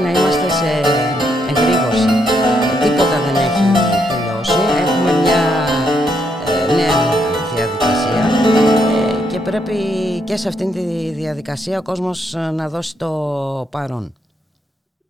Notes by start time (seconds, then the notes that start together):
Already playing: D5
0.15 D3 E4 A4 C5
0.33 D5
0.49 E3 E5
0.84 D3 A4 D5 F5
1.20 C3 C5
1.55 B2 F4 A4 D5
1.73 E5
1.91 A2
2.08 F5
2.26 C3 A4 C5 E5
2.43 B2
2.62 C3 D5
2.81 D3
2.98 E3 E4 A4 C5
3.35 F3 D5
3.55 G3
3.75 F3 E5
3.92 F5
4.10 D5
4.48 E3 F4 A4 C5
4.68 D3
4.87 C3 B4
5.08 D3
5.26 E3 C4 E4 A4
5.67 C3 C5
5.86 D3
6.07 E3 B4
6.47 C3 A4
6.69 D3
6.89 E3 D4 E4 G#4
7.12 A4
7.34 B4
7.57 A4
7.80 B2 D4 E4 G#4
8.12 A1
8.23 E2
8.30 C3
8.34 E3
8.44 A3
8.55 D3 C4
8.66 E4
8.76 A4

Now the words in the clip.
να είμαστε σε εγρήγορση. τίποτα δεν έχει τελειώσει. Έχουμε μια νέα διαδικασία και πρέπει και σε αυτήν τη διαδικασία ο κόσμος να δώσει το παρόν